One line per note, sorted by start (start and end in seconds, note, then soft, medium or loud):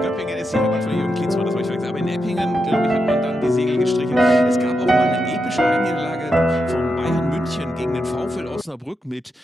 0.00 0.49 A2 soft
0.00 0.51 E3 soft
0.00 0.56 A3 soft
0.00 0.52 C4 soft
0.00 0.56 A4 medium
0.00 0.54 C5 medium
0.00 0.57 D5 medium
0.00 0.56 E5 medium
0.54 3.38 A2 soft
0.54 1.60 A4 soft
0.54 1.59 C5 medium
0.92 1.99 F3 soft
1.28 2.68 G3 soft
2.01 3.39 F3 soft
2.38 2.53 G5 medium
2.55 2.71 G5 medium
2.72 3.40 A3 soft
2.72 2.89 F5 medium
2.90 3.06 E5 medium
3.08 3.40 D5 medium
3.42 6.28 B2 medium
3.77 4.84 F#3 soft
4.12 5.54 B3 medium
4.16 4.21 B4 medium
4.16 4.22 D#5 medium
4.16 4.26 F5 medium
4.28 4.83 B4 medium
4.28 4.88 D#5 medium
4.85 6.27 F#3 soft
4.85 5.56 D#5 medium
4.85 5.62 F#5 medium
5.58 6.29 D#4 soft
5.58 6.28 B4 medium
5.58 6.34 F5 medium
6.32 8.61 E2 medium
6.32 7.41 B4 soft
6.32 7.40 E5 medium
6.68 7.78 B2 soft
7.05 8.52 E3 soft
7.80 8.61 B2 soft
8.55 8.61 G#3 soft